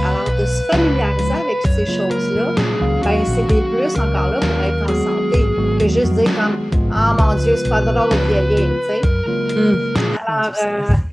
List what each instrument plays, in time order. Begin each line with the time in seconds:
Already playing: fretless electric bass C#2, tine electric piano C#3 G#3 B3 F5, lead electric guitar B4
0.26 fretless electric bass B1, closed hi-hat
0.72 fretless electric bass C#2, snare, closed hi-hat
1.18 tine electric piano C#3 F3 G#3 B3 F4, closed hi-hat
1.65 fretless electric bass F#2, lead electric guitar C#5, kick, closed hi-hat
1.87 tine electric piano C#3 F#3 G#3 A#3 F4
2.11 lead electric guitar A#4, closed hi-hat
2.35 muted fretless electric bass stroke
2.57 fretless electric bass A#2, lead electric guitar G#4, snare, closed hi-hat
2.79 fretless electric bass C#2, tine electric piano D#3 F#3 A#3 C#4 F5
3.03 fretless electric bass D#2, lead electric guitar F#4, closed hi-hat
3.27 fretless electric bass A#1
3.49 lead electric guitar F#4, kick, closed hi-hat
3.95 fretless electric bass C#2, lead electric guitar A#4, closed hi-hat
4.42 fretless electric bass D#2, snare, closed hi-hat
4.87 tine electric piano D#3 F#3 G#3 B3 F#4, lead electric guitar G#4, closed hi-hat
5.34 fretless electric bass G#1, kick, closed hi-hat
5.57 fretless electric bass G#1, tine electric piano D#3 F#3 G#3 B3 F#4
5.80 fretless electric bass D#2, closed hi-hat
6.03 fretless electric bass F2, tine electric piano D#3 F#3 G#3 B3 F#4
6.26 snare, closed hi-hat
6.71 fretless electric bass G#1, tine electric piano C#3 F3 G#3 B3 F4, kick, closed hi-hat
6.96 fretless electric bass G#1
7.19 fretless electric bass C#2, lead electric guitar B4, kick, closed hi-hat
7.65 fretless electric bass B1, closed hi-hat
8.11 fretless electric bass C#2, snare, closed hi-hat
8.56 tine electric piano C#3 F3 G#3 B3 F4, closed hi-hat
9.03 fretless electric bass F#2, lead electric guitar A#4, kick, closed hi-hat
9.26 tine electric piano C#3 F#3 G#3 A#3 F4
9.49 closed hi-hat
9.73 muted fretless electric bass stroke
9.96 fretless electric bass A#2, lead electric guitar G#4, snare, closed hi-hat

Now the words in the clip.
Alors, de se familiariser avec ces choses-là, ben c'est des plus encore là pour être en santé que juste dire comme Ah mon Dieu, c'est pas drôle vieillir, tu sais. Mmh. Ah, Alors, euh,